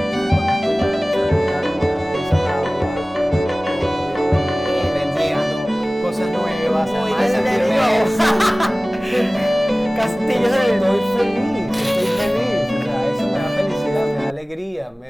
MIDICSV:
0, 0, Header, 1, 5, 480
1, 0, Start_track
1, 0, Key_signature, 2, "major"
1, 0, Tempo, 334262
1, 1893, Time_signature, 12, 3, 24, 8
1, 20538, End_track
2, 0, Start_track
2, 0, Title_t, "Fiddle"
2, 0, Program_c, 0, 110
2, 0, Note_on_c, 0, 74, 90
2, 195, Note_on_c, 0, 78, 97
2, 216, Note_off_c, 0, 74, 0
2, 425, Note_on_c, 0, 79, 102
2, 447, Note_off_c, 0, 78, 0
2, 904, Note_on_c, 0, 76, 92
2, 926, Note_off_c, 0, 79, 0
2, 1139, Note_on_c, 0, 74, 94
2, 1160, Note_off_c, 0, 76, 0
2, 1345, Note_on_c, 0, 76, 86
2, 1366, Note_off_c, 0, 74, 0
2, 1463, Note_on_c, 0, 74, 104
2, 1485, Note_off_c, 0, 76, 0
2, 1625, Note_on_c, 0, 71, 91
2, 1647, Note_off_c, 0, 74, 0
2, 1853, Note_on_c, 0, 69, 109
2, 1874, Note_off_c, 0, 71, 0
2, 2341, Note_on_c, 0, 71, 91
2, 2362, Note_off_c, 0, 69, 0
2, 2566, Note_off_c, 0, 71, 0
2, 2574, Note_on_c, 0, 69, 92
2, 2815, Note_off_c, 0, 69, 0
2, 2828, Note_on_c, 0, 69, 83
2, 3083, Note_on_c, 0, 73, 91
2, 3105, Note_off_c, 0, 69, 0
2, 3328, Note_off_c, 0, 73, 0
2, 3335, Note_on_c, 0, 71, 95
2, 3541, Note_on_c, 0, 69, 92
2, 3563, Note_off_c, 0, 71, 0
2, 3780, Note_on_c, 0, 71, 82
2, 3802, Note_off_c, 0, 69, 0
2, 4029, Note_on_c, 0, 69, 94
2, 4051, Note_off_c, 0, 71, 0
2, 4266, Note_on_c, 0, 73, 90
2, 4288, Note_off_c, 0, 69, 0
2, 4517, Note_on_c, 0, 74, 85
2, 4539, Note_off_c, 0, 73, 0
2, 4741, Note_off_c, 0, 74, 0
2, 4749, Note_on_c, 0, 69, 99
2, 4975, Note_off_c, 0, 69, 0
2, 4984, Note_on_c, 0, 71, 79
2, 5178, Note_off_c, 0, 71, 0
2, 5178, Note_on_c, 0, 71, 66
2, 5214, Note_on_c, 0, 73, 87
2, 5235, Note_off_c, 0, 71, 0
2, 5462, Note_on_c, 0, 71, 94
2, 5484, Note_off_c, 0, 73, 0
2, 5959, Note_off_c, 0, 71, 0
2, 5966, Note_on_c, 0, 69, 79
2, 6216, Note_on_c, 0, 74, 94
2, 6237, Note_off_c, 0, 69, 0
2, 7405, Note_off_c, 0, 74, 0
2, 7413, Note_on_c, 0, 76, 91
2, 7626, Note_off_c, 0, 76, 0
2, 7635, Note_on_c, 0, 74, 103
2, 8092, Note_off_c, 0, 74, 0
2, 8143, Note_on_c, 0, 71, 89
2, 8368, Note_on_c, 0, 69, 96
2, 8390, Note_off_c, 0, 71, 0
2, 8837, Note_off_c, 0, 69, 0
2, 8846, Note_on_c, 0, 69, 85
2, 9092, Note_on_c, 0, 71, 91
2, 9113, Note_off_c, 0, 69, 0
2, 9348, Note_on_c, 0, 74, 92
2, 9369, Note_off_c, 0, 71, 0
2, 9566, Note_on_c, 0, 71, 85
2, 9588, Note_off_c, 0, 74, 0
2, 9813, Note_off_c, 0, 71, 0
2, 9829, Note_on_c, 0, 71, 94
2, 10316, Note_on_c, 0, 67, 85
2, 10337, Note_off_c, 0, 71, 0
2, 10537, Note_on_c, 0, 69, 103
2, 10558, Note_off_c, 0, 67, 0
2, 10771, Note_off_c, 0, 69, 0
2, 10779, Note_on_c, 0, 69, 80
2, 11011, Note_on_c, 0, 71, 88
2, 11033, Note_off_c, 0, 69, 0
2, 11265, Note_on_c, 0, 69, 96
2, 11287, Note_off_c, 0, 71, 0
2, 11732, Note_off_c, 0, 69, 0
2, 11740, Note_on_c, 0, 69, 84
2, 11983, Note_on_c, 0, 66, 90
2, 12005, Note_off_c, 0, 69, 0
2, 12449, Note_off_c, 0, 66, 0
2, 12458, Note_on_c, 0, 69, 83
2, 12691, Note_on_c, 0, 66, 88
2, 12713, Note_off_c, 0, 69, 0
2, 12937, Note_off_c, 0, 66, 0
2, 12944, Note_on_c, 0, 66, 81
2, 13196, Note_on_c, 0, 76, 88
2, 13218, Note_off_c, 0, 66, 0
2, 13418, Note_on_c, 0, 74, 106
2, 13440, Note_off_c, 0, 76, 0
2, 13907, Note_on_c, 0, 71, 92
2, 13929, Note_off_c, 0, 74, 0
2, 14151, Note_on_c, 0, 69, 97
2, 14172, Note_off_c, 0, 71, 0
2, 14610, Note_off_c, 0, 69, 0
2, 14619, Note_on_c, 0, 69, 85
2, 14867, Note_on_c, 0, 71, 91
2, 14889, Note_off_c, 0, 69, 0
2, 15100, Note_off_c, 0, 71, 0
2, 15108, Note_on_c, 0, 74, 94
2, 15345, Note_on_c, 0, 71, 85
2, 15367, Note_off_c, 0, 74, 0
2, 15566, Note_off_c, 0, 71, 0
2, 15575, Note_on_c, 0, 71, 94
2, 16060, Note_on_c, 0, 67, 84
2, 16082, Note_off_c, 0, 71, 0
2, 16302, Note_on_c, 0, 69, 101
2, 16324, Note_off_c, 0, 67, 0
2, 16542, Note_off_c, 0, 69, 0
2, 16551, Note_on_c, 0, 69, 82
2, 16770, Note_off_c, 0, 69, 0
2, 16796, Note_on_c, 0, 71, 86
2, 17013, Note_off_c, 0, 71, 0
2, 17019, Note_on_c, 0, 73, 93
2, 17244, Note_off_c, 0, 73, 0
2, 17279, Note_on_c, 0, 71, 80
2, 17509, Note_on_c, 0, 73, 87
2, 17531, Note_off_c, 0, 71, 0
2, 17758, Note_on_c, 0, 74, 97
2, 17780, Note_off_c, 0, 73, 0
2, 18226, Note_on_c, 0, 73, 82
2, 18248, Note_off_c, 0, 74, 0
2, 18453, Note_on_c, 0, 71, 94
2, 18475, Note_off_c, 0, 73, 0
2, 18933, Note_on_c, 0, 76, 86
2, 18954, Note_off_c, 0, 71, 0
2, 19176, Note_on_c, 0, 74, 102
2, 19198, Note_off_c, 0, 76, 0
2, 19642, Note_off_c, 0, 74, 0
2, 19651, Note_on_c, 0, 71, 81
2, 19902, Note_on_c, 0, 69, 92
2, 19924, Note_off_c, 0, 71, 0
2, 20354, Note_off_c, 0, 69, 0
2, 20362, Note_on_c, 0, 69, 77
2, 20538, Note_off_c, 0, 69, 0
2, 20538, End_track
3, 0, Start_track
3, 0, Title_t, "Flute"
3, 0, Program_c, 1, 73
3, 0, Note_on_c, 1, 71, 74
3, 168, Note_off_c, 1, 71, 0
3, 189, Note_on_c, 1, 78, 77
3, 423, Note_off_c, 1, 78, 0
3, 448, Note_on_c, 1, 79, 98
3, 896, Note_off_c, 1, 79, 0
3, 942, Note_on_c, 1, 76, 78
3, 1180, Note_on_c, 1, 74, 79
3, 1201, Note_off_c, 1, 76, 0
3, 1336, Note_off_c, 1, 74, 0
3, 1490, Note_on_c, 1, 76, 80
3, 1557, Note_on_c, 1, 74, 87
3, 1572, Note_off_c, 1, 76, 0
3, 1885, Note_on_c, 1, 69, 75
3, 1906, Note_off_c, 1, 74, 0
3, 2121, Note_off_c, 1, 69, 0
3, 2130, Note_on_c, 1, 69, 75
3, 2352, Note_on_c, 1, 71, 75
3, 2373, Note_off_c, 1, 69, 0
3, 2581, Note_off_c, 1, 71, 0
3, 2590, Note_on_c, 1, 69, 70
3, 2824, Note_off_c, 1, 69, 0
3, 2836, Note_on_c, 1, 69, 72
3, 3098, Note_on_c, 1, 73, 75
3, 3120, Note_off_c, 1, 69, 0
3, 3328, Note_on_c, 1, 71, 81
3, 3350, Note_off_c, 1, 73, 0
3, 3584, Note_on_c, 1, 69, 76
3, 3606, Note_off_c, 1, 71, 0
3, 3821, Note_on_c, 1, 71, 78
3, 3842, Note_off_c, 1, 69, 0
3, 4059, Note_on_c, 1, 69, 77
3, 4081, Note_off_c, 1, 71, 0
3, 4296, Note_off_c, 1, 69, 0
3, 4532, Note_on_c, 1, 74, 76
3, 4757, Note_on_c, 1, 69, 72
3, 4778, Note_off_c, 1, 74, 0
3, 5005, Note_off_c, 1, 69, 0
3, 5016, Note_on_c, 1, 71, 76
3, 5251, Note_on_c, 1, 73, 73
3, 5272, Note_off_c, 1, 71, 0
3, 5472, Note_off_c, 1, 73, 0
3, 5480, Note_on_c, 1, 71, 70
3, 5980, Note_on_c, 1, 69, 66
3, 6001, Note_off_c, 1, 71, 0
3, 6198, Note_on_c, 1, 74, 76
3, 6219, Note_off_c, 1, 69, 0
3, 6948, Note_off_c, 1, 74, 0
3, 7353, Note_on_c, 1, 74, 62
3, 7424, Note_on_c, 1, 76, 81
3, 7445, Note_off_c, 1, 74, 0
3, 7690, Note_on_c, 1, 74, 78
3, 7711, Note_off_c, 1, 76, 0
3, 8167, Note_on_c, 1, 71, 71
3, 8188, Note_off_c, 1, 74, 0
3, 8385, Note_off_c, 1, 71, 0
3, 8393, Note_on_c, 1, 71, 62
3, 8451, Note_on_c, 1, 69, 67
3, 8465, Note_off_c, 1, 71, 0
3, 8777, Note_off_c, 1, 69, 0
3, 8803, Note_on_c, 1, 71, 56
3, 8858, Note_on_c, 1, 69, 67
3, 8880, Note_off_c, 1, 71, 0
3, 9082, Note_off_c, 1, 69, 0
3, 9091, Note_on_c, 1, 71, 80
3, 9341, Note_on_c, 1, 74, 81
3, 9362, Note_off_c, 1, 71, 0
3, 9567, Note_on_c, 1, 71, 75
3, 9588, Note_off_c, 1, 74, 0
3, 9779, Note_off_c, 1, 71, 0
3, 9788, Note_on_c, 1, 71, 76
3, 10286, Note_on_c, 1, 67, 69
3, 10308, Note_off_c, 1, 71, 0
3, 10545, Note_on_c, 1, 69, 75
3, 10567, Note_off_c, 1, 67, 0
3, 10770, Note_off_c, 1, 69, 0
3, 10778, Note_on_c, 1, 69, 71
3, 11035, Note_on_c, 1, 71, 75
3, 11057, Note_off_c, 1, 69, 0
3, 11271, Note_on_c, 1, 69, 69
3, 11293, Note_off_c, 1, 71, 0
3, 11747, Note_off_c, 1, 69, 0
3, 11766, Note_on_c, 1, 69, 70
3, 11997, Note_on_c, 1, 66, 78
3, 12018, Note_off_c, 1, 69, 0
3, 12223, Note_off_c, 1, 66, 0
3, 12232, Note_on_c, 1, 67, 73
3, 12451, Note_off_c, 1, 67, 0
3, 12476, Note_on_c, 1, 69, 71
3, 12693, Note_off_c, 1, 69, 0
3, 12736, Note_on_c, 1, 66, 69
3, 13207, Note_on_c, 1, 76, 78
3, 13228, Note_off_c, 1, 66, 0
3, 13456, Note_off_c, 1, 76, 0
3, 13456, Note_on_c, 1, 76, 75
3, 13525, Note_on_c, 1, 74, 81
3, 13539, Note_off_c, 1, 76, 0
3, 13884, Note_on_c, 1, 73, 58
3, 13905, Note_off_c, 1, 74, 0
3, 13922, Note_on_c, 1, 71, 78
3, 13944, Note_off_c, 1, 73, 0
3, 14153, Note_off_c, 1, 71, 0
3, 14165, Note_on_c, 1, 69, 74
3, 14546, Note_off_c, 1, 69, 0
3, 14858, Note_on_c, 1, 71, 83
3, 15113, Note_on_c, 1, 74, 85
3, 15135, Note_off_c, 1, 71, 0
3, 15563, Note_off_c, 1, 74, 0
3, 15572, Note_on_c, 1, 71, 78
3, 15726, Note_off_c, 1, 71, 0
3, 15756, Note_on_c, 1, 71, 63
3, 15900, Note_off_c, 1, 71, 0
3, 15908, Note_on_c, 1, 71, 80
3, 16055, Note_off_c, 1, 71, 0
3, 16065, Note_on_c, 1, 67, 67
3, 16287, Note_off_c, 1, 67, 0
3, 16298, Note_on_c, 1, 69, 72
3, 16516, Note_off_c, 1, 69, 0
3, 16525, Note_on_c, 1, 69, 74
3, 16756, Note_off_c, 1, 69, 0
3, 17031, Note_on_c, 1, 73, 69
3, 17235, Note_off_c, 1, 73, 0
3, 17243, Note_on_c, 1, 71, 76
3, 17475, Note_off_c, 1, 71, 0
3, 17487, Note_on_c, 1, 73, 72
3, 17727, Note_on_c, 1, 74, 81
3, 17748, Note_off_c, 1, 73, 0
3, 18188, Note_off_c, 1, 74, 0
3, 18197, Note_on_c, 1, 73, 70
3, 18431, Note_off_c, 1, 73, 0
3, 18440, Note_on_c, 1, 71, 70
3, 19158, Note_on_c, 1, 74, 76
3, 19180, Note_off_c, 1, 71, 0
3, 19638, Note_off_c, 1, 74, 0
3, 19647, Note_on_c, 1, 71, 73
3, 19876, Note_off_c, 1, 71, 0
3, 19891, Note_on_c, 1, 69, 67
3, 20341, Note_off_c, 1, 69, 0
3, 20366, Note_on_c, 1, 69, 66
3, 20538, Note_off_c, 1, 69, 0
3, 20538, End_track
4, 0, Start_track
4, 0, Title_t, "Harp"
4, 0, Program_c, 2, 46
4, 0, Note_on_c, 2, 43, 67
4, 0, Note_on_c, 2, 57, 46
4, 0, Note_on_c, 2, 59, 50
4, 0, Note_on_c, 2, 62, 45
4, 0, Note_on_c, 2, 64, 55
4, 0, Note_on_c, 2, 67, 54
4, 206, Note_off_c, 2, 59, 0
4, 212, Note_on_c, 2, 59, 49
4, 214, Note_off_c, 2, 62, 0
4, 219, Note_on_c, 2, 62, 46
4, 221, Note_off_c, 2, 67, 0
4, 227, Note_on_c, 2, 67, 54
4, 443, Note_off_c, 2, 43, 0
4, 460, Note_on_c, 2, 43, 62
4, 922, Note_off_c, 2, 59, 0
4, 928, Note_on_c, 2, 59, 50
4, 932, Note_off_c, 2, 62, 0
4, 937, Note_off_c, 2, 67, 0
4, 938, Note_on_c, 2, 62, 47
4, 943, Note_on_c, 2, 67, 52
4, 1160, Note_off_c, 2, 59, 0
4, 1166, Note_on_c, 2, 59, 52
4, 1169, Note_off_c, 2, 62, 0
4, 1175, Note_on_c, 2, 62, 46
4, 1181, Note_off_c, 2, 67, 0
4, 1186, Note_on_c, 2, 67, 58
4, 1638, Note_off_c, 2, 59, 0
4, 1641, Note_off_c, 2, 62, 0
4, 1644, Note_on_c, 2, 59, 50
4, 1646, Note_on_c, 2, 62, 45
4, 1652, Note_off_c, 2, 67, 0
4, 1658, Note_on_c, 2, 67, 54
4, 1895, Note_on_c, 2, 42, 70
4, 1964, Note_off_c, 2, 43, 0
4, 1981, Note_off_c, 2, 67, 0
4, 2322, Note_off_c, 2, 62, 0
4, 2328, Note_on_c, 2, 62, 48
4, 2362, Note_off_c, 2, 64, 0
4, 2368, Note_on_c, 2, 64, 44
4, 2407, Note_on_c, 2, 66, 51
4, 2588, Note_off_c, 2, 62, 0
4, 2594, Note_on_c, 2, 62, 49
4, 2599, Note_off_c, 2, 64, 0
4, 2604, Note_off_c, 2, 66, 0
4, 2604, Note_on_c, 2, 64, 45
4, 2609, Note_on_c, 2, 66, 54
4, 3086, Note_off_c, 2, 62, 0
4, 3091, Note_on_c, 2, 62, 46
4, 3098, Note_off_c, 2, 64, 0
4, 3102, Note_off_c, 2, 66, 0
4, 3103, Note_on_c, 2, 64, 44
4, 3108, Note_on_c, 2, 66, 53
4, 3324, Note_off_c, 2, 42, 0
4, 3341, Note_on_c, 2, 42, 67
4, 3564, Note_off_c, 2, 57, 0
4, 3804, Note_off_c, 2, 62, 0
4, 3810, Note_on_c, 2, 62, 49
4, 3817, Note_off_c, 2, 64, 0
4, 3818, Note_off_c, 2, 66, 0
4, 3822, Note_on_c, 2, 64, 45
4, 3824, Note_on_c, 2, 66, 55
4, 4051, Note_off_c, 2, 62, 0
4, 4057, Note_on_c, 2, 62, 50
4, 4066, Note_off_c, 2, 66, 0
4, 4067, Note_off_c, 2, 64, 0
4, 4071, Note_on_c, 2, 66, 55
4, 4072, Note_on_c, 2, 64, 48
4, 4531, Note_off_c, 2, 62, 0
4, 4537, Note_on_c, 2, 62, 47
4, 4541, Note_off_c, 2, 64, 0
4, 4546, Note_off_c, 2, 66, 0
4, 4547, Note_on_c, 2, 64, 47
4, 4551, Note_on_c, 2, 66, 54
4, 4769, Note_off_c, 2, 42, 0
4, 4786, Note_on_c, 2, 42, 67
4, 5249, Note_off_c, 2, 62, 0
4, 5255, Note_on_c, 2, 62, 47
4, 5257, Note_off_c, 2, 64, 0
4, 5263, Note_on_c, 2, 64, 44
4, 5265, Note_off_c, 2, 66, 0
4, 5271, Note_on_c, 2, 66, 48
4, 5496, Note_off_c, 2, 62, 0
4, 5501, Note_on_c, 2, 62, 46
4, 5506, Note_off_c, 2, 64, 0
4, 5510, Note_off_c, 2, 66, 0
4, 5512, Note_on_c, 2, 64, 43
4, 5516, Note_on_c, 2, 66, 53
4, 5954, Note_off_c, 2, 62, 0
4, 5960, Note_on_c, 2, 62, 49
4, 5969, Note_off_c, 2, 64, 0
4, 5972, Note_off_c, 2, 66, 0
4, 5974, Note_on_c, 2, 64, 44
4, 5978, Note_on_c, 2, 66, 53
4, 6103, Note_off_c, 2, 59, 0
4, 6196, Note_off_c, 2, 42, 0
4, 6214, Note_on_c, 2, 42, 66
4, 6681, Note_off_c, 2, 62, 0
4, 6686, Note_on_c, 2, 62, 48
4, 6688, Note_off_c, 2, 64, 0
4, 6694, Note_on_c, 2, 64, 43
4, 6695, Note_off_c, 2, 66, 0
4, 6700, Note_on_c, 2, 66, 52
4, 6918, Note_off_c, 2, 62, 0
4, 6924, Note_on_c, 2, 62, 49
4, 6931, Note_off_c, 2, 64, 0
4, 6934, Note_off_c, 2, 66, 0
4, 6936, Note_on_c, 2, 64, 45
4, 6940, Note_on_c, 2, 66, 53
4, 7363, Note_off_c, 2, 62, 0
4, 7369, Note_on_c, 2, 62, 49
4, 7401, Note_off_c, 2, 64, 0
4, 7407, Note_on_c, 2, 64, 43
4, 7441, Note_off_c, 2, 66, 0
4, 7447, Note_on_c, 2, 66, 53
4, 7662, Note_on_c, 2, 38, 63
4, 7729, Note_off_c, 2, 42, 0
4, 8137, Note_on_c, 2, 57, 44
4, 8141, Note_off_c, 2, 62, 0
4, 8146, Note_on_c, 2, 62, 40
4, 8150, Note_off_c, 2, 66, 0
4, 8156, Note_on_c, 2, 66, 47
4, 8848, Note_off_c, 2, 57, 0
4, 8853, Note_on_c, 2, 57, 44
4, 8854, Note_off_c, 2, 62, 0
4, 8859, Note_on_c, 2, 62, 40
4, 8861, Note_off_c, 2, 66, 0
4, 8867, Note_on_c, 2, 66, 47
4, 9104, Note_on_c, 2, 43, 57
4, 9171, Note_off_c, 2, 38, 0
4, 9190, Note_off_c, 2, 66, 0
4, 9583, Note_on_c, 2, 55, 47
4, 9591, Note_off_c, 2, 62, 0
4, 9591, Note_on_c, 2, 59, 42
4, 9596, Note_on_c, 2, 62, 50
4, 10278, Note_off_c, 2, 55, 0
4, 10296, Note_on_c, 2, 55, 46
4, 10300, Note_off_c, 2, 59, 0
4, 10305, Note_on_c, 2, 59, 43
4, 10308, Note_off_c, 2, 62, 0
4, 10314, Note_on_c, 2, 62, 48
4, 10554, Note_on_c, 2, 45, 66
4, 10613, Note_off_c, 2, 43, 0
4, 10613, Note_off_c, 2, 55, 0
4, 11027, Note_on_c, 2, 52, 48
4, 11030, Note_off_c, 2, 57, 0
4, 11036, Note_on_c, 2, 57, 41
4, 11037, Note_on_c, 2, 61, 51
4, 11123, Note_off_c, 2, 62, 0
4, 11158, Note_off_c, 2, 64, 0
4, 11688, Note_off_c, 2, 52, 0
4, 11693, Note_on_c, 2, 52, 46
4, 11732, Note_off_c, 2, 57, 0
4, 11737, Note_on_c, 2, 57, 39
4, 11771, Note_off_c, 2, 61, 0
4, 11777, Note_on_c, 2, 61, 50
4, 11980, Note_on_c, 2, 43, 63
4, 12054, Note_off_c, 2, 45, 0
4, 12054, Note_off_c, 2, 52, 0
4, 12455, Note_on_c, 2, 54, 47
4, 12461, Note_on_c, 2, 55, 44
4, 12465, Note_off_c, 2, 59, 0
4, 12470, Note_on_c, 2, 59, 51
4, 13133, Note_off_c, 2, 54, 0
4, 13139, Note_on_c, 2, 54, 47
4, 13158, Note_off_c, 2, 55, 0
4, 13175, Note_on_c, 2, 55, 42
4, 13210, Note_off_c, 2, 59, 0
4, 13216, Note_on_c, 2, 59, 55
4, 13418, Note_on_c, 2, 38, 66
4, 13495, Note_off_c, 2, 43, 0
4, 13495, Note_off_c, 2, 54, 0
4, 13495, Note_off_c, 2, 55, 0
4, 13504, Note_off_c, 2, 61, 0
4, 13898, Note_on_c, 2, 54, 46
4, 13904, Note_off_c, 2, 57, 0
4, 13910, Note_on_c, 2, 57, 42
4, 13915, Note_on_c, 2, 62, 53
4, 14594, Note_off_c, 2, 54, 0
4, 14600, Note_on_c, 2, 54, 49
4, 14626, Note_off_c, 2, 57, 0
4, 14632, Note_on_c, 2, 57, 44
4, 14664, Note_off_c, 2, 62, 0
4, 14669, Note_on_c, 2, 62, 50
4, 14863, Note_on_c, 2, 43, 64
4, 14935, Note_off_c, 2, 38, 0
4, 14936, Note_off_c, 2, 54, 0
4, 15348, Note_on_c, 2, 55, 47
4, 15354, Note_off_c, 2, 59, 0
4, 15355, Note_off_c, 2, 62, 0
4, 15360, Note_on_c, 2, 59, 43
4, 15361, Note_on_c, 2, 62, 52
4, 16054, Note_off_c, 2, 55, 0
4, 16070, Note_off_c, 2, 59, 0
4, 16072, Note_on_c, 2, 55, 46
4, 16076, Note_on_c, 2, 59, 44
4, 16081, Note_off_c, 2, 62, 0
4, 16087, Note_on_c, 2, 62, 51
4, 16324, Note_on_c, 2, 45, 64
4, 16375, Note_off_c, 2, 43, 0
4, 16375, Note_off_c, 2, 55, 0
4, 16780, Note_on_c, 2, 52, 46
4, 16784, Note_off_c, 2, 57, 0
4, 16789, Note_on_c, 2, 57, 42
4, 16797, Note_on_c, 2, 61, 52
4, 16883, Note_off_c, 2, 62, 0
4, 17489, Note_off_c, 2, 52, 0
4, 17506, Note_on_c, 2, 52, 43
4, 17509, Note_off_c, 2, 57, 0
4, 17515, Note_on_c, 2, 57, 41
4, 17521, Note_off_c, 2, 61, 0
4, 17527, Note_on_c, 2, 61, 50
4, 17739, Note_on_c, 2, 47, 61
4, 17814, Note_off_c, 2, 45, 0
4, 17814, Note_off_c, 2, 52, 0
4, 18217, Note_off_c, 2, 57, 0
4, 18219, Note_off_c, 2, 59, 0
4, 18223, Note_on_c, 2, 57, 48
4, 18225, Note_on_c, 2, 59, 44
4, 18235, Note_on_c, 2, 62, 52
4, 18321, Note_off_c, 2, 61, 0
4, 18933, Note_off_c, 2, 57, 0
4, 18938, Note_on_c, 2, 57, 45
4, 18939, Note_off_c, 2, 59, 0
4, 18945, Note_on_c, 2, 59, 40
4, 18949, Note_off_c, 2, 62, 0
4, 18955, Note_on_c, 2, 62, 51
4, 19185, Note_on_c, 2, 50, 68
4, 19252, Note_off_c, 2, 47, 0
4, 19654, Note_on_c, 2, 60, 43
4, 19655, Note_off_c, 2, 62, 0
4, 19660, Note_on_c, 2, 62, 41
4, 19667, Note_on_c, 2, 66, 47
4, 19740, Note_off_c, 2, 59, 0
4, 20353, Note_off_c, 2, 60, 0
4, 20358, Note_on_c, 2, 60, 46
4, 20364, Note_off_c, 2, 62, 0
4, 20366, Note_off_c, 2, 66, 0
4, 20370, Note_on_c, 2, 62, 42
4, 20371, Note_on_c, 2, 66, 50
4, 20538, Note_off_c, 2, 50, 0
4, 20538, Note_off_c, 2, 57, 0
4, 20538, Note_off_c, 2, 60, 0
4, 20538, Note_off_c, 2, 62, 0
4, 20538, Note_off_c, 2, 66, 0
4, 20538, End_track
5, 0, Start_track
5, 0, Title_t, "Bodhran"
5, 455, Note_on_c, 9, 64, 84
5, 599, Note_off_c, 9, 64, 0
5, 695, Note_on_c, 9, 64, 63
5, 839, Note_off_c, 9, 64, 0
5, 1170, Note_on_c, 9, 64, 85
5, 1314, Note_off_c, 9, 64, 0
5, 1778, Note_on_c, 9, 64, 27
5, 1887, Note_off_c, 9, 64, 0
5, 1887, Note_on_c, 9, 64, 76
5, 2031, Note_off_c, 9, 64, 0
5, 2128, Note_on_c, 9, 64, 64
5, 2271, Note_off_c, 9, 64, 0
5, 2378, Note_on_c, 9, 64, 63
5, 2521, Note_off_c, 9, 64, 0
5, 2619, Note_on_c, 9, 64, 82
5, 2736, Note_off_c, 9, 64, 0
5, 2736, Note_on_c, 9, 64, 25
5, 2853, Note_off_c, 9, 64, 0
5, 2853, Note_on_c, 9, 64, 26
5, 2996, Note_off_c, 9, 64, 0
5, 3334, Note_on_c, 9, 64, 88
5, 3477, Note_off_c, 9, 64, 0
5, 3581, Note_on_c, 9, 64, 61
5, 3724, Note_off_c, 9, 64, 0
5, 3817, Note_on_c, 9, 64, 61
5, 3961, Note_off_c, 9, 64, 0
5, 4045, Note_on_c, 9, 64, 79
5, 4189, Note_off_c, 9, 64, 0
5, 4538, Note_on_c, 9, 64, 65
5, 4682, Note_off_c, 9, 64, 0
5, 4775, Note_on_c, 9, 64, 78
5, 4919, Note_off_c, 9, 64, 0
5, 5017, Note_on_c, 9, 64, 61
5, 5160, Note_off_c, 9, 64, 0
5, 5267, Note_on_c, 9, 64, 63
5, 5410, Note_off_c, 9, 64, 0
5, 5488, Note_on_c, 9, 64, 80
5, 5605, Note_off_c, 9, 64, 0
5, 5605, Note_on_c, 9, 64, 22
5, 5723, Note_off_c, 9, 64, 0
5, 5723, Note_on_c, 9, 64, 24
5, 5866, Note_off_c, 9, 64, 0
5, 5966, Note_on_c, 9, 64, 55
5, 6109, Note_off_c, 9, 64, 0
5, 6205, Note_on_c, 9, 64, 78
5, 6348, Note_off_c, 9, 64, 0
5, 6440, Note_on_c, 9, 64, 61
5, 6583, Note_off_c, 9, 64, 0
5, 6686, Note_on_c, 9, 64, 57
5, 6830, Note_off_c, 9, 64, 0
5, 6937, Note_on_c, 9, 64, 74
5, 7081, Note_off_c, 9, 64, 0
5, 7423, Note_on_c, 9, 64, 56
5, 7549, Note_off_c, 9, 64, 0
5, 7549, Note_on_c, 9, 64, 23
5, 7693, Note_off_c, 9, 64, 0
5, 20538, End_track
0, 0, End_of_file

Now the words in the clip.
Entonces cuando estoy bajando esa montaña, en esa tabla, con todo rodeado de nieve, aprendiendo cosas nuevas, Muy además de sentirme Castillo de... Estoy feliz, estoy feliz. O sea, eso me da felicidad, me da alegría,